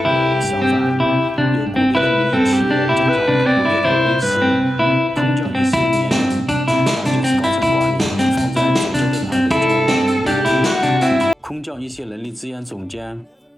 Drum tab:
HH |----------|----------|----------|xxxxxxxxxx|
SD |----------|----------|----------|--o--ooo--|
BD |----------|----------|----------|o---o-----|

HH |xxxxxxxxxx|xxxxxxxxxx|
SD |--oo--oo--|--o--oo---|
BD |o---o-----|o---o-----|